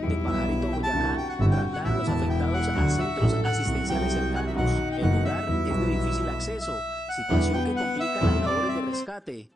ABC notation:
X:1
M:4/4
L:1/16
Q:1/4=132
K:Em
V:1 name="Bandoneon"
z2 e4 g a3 g f e g2 f | e2 a2 g2 f4 e4 f2- | f2 g4 f e f3 g f2 e2- | e8- e2 e4 f2- |
f2 g2 f2 e4 d2 e2 c2 |]
V:2 name="Cello"
E8 F8 | E4 E4 F4 A4 | F8 ^D8 | E8 z8 |
B,8 C8 |]
V:3 name="String section"
z16 | z16 | z16 | z16 |
[DEG]2 z6 [CEA]2 z6 |]
V:4 name="Upright piano" clef=bass
[E,,E,G,B,G]2 [B,,,B,,E,G,B,G]6 [C,,C,D,G,CE]2 z2 [G,,,G,,D,G,CE]2 z2 | [A,,,A,,E,A,B,A]2 [E,,,E,,E,A,B,A]6 [D,,D,F,A,DA]2 z2 [A,,,A,,F,A,DA]2 z2 | [C,,C,F,A,CA]2 [C,,C,F,A,CA]6 [B,,,B,,^D,F,B,F]2 z2 [F,,,F,,D,F,B,F]2 z2 | [E,,E,G,B,F]2 [B,,,B,,E,G,B,F]6 z8 |
[E,,D,E,G,B,E]2 z6 [E,,C,E,G,A,E]2 z6 |]
V:5 name="Double bass" clef=bass
E,,2 B,,,6 C,,2 z2 G,,,2 z2 | A,,,2 E,,,6 D,,2 z2 A,,,2 z2 | C,,2 C,,6 B,,,2 z2 F,,,2 z2 | E,,2 B,,,6 z8 |
E,,2 z6 E,,2 z6 |]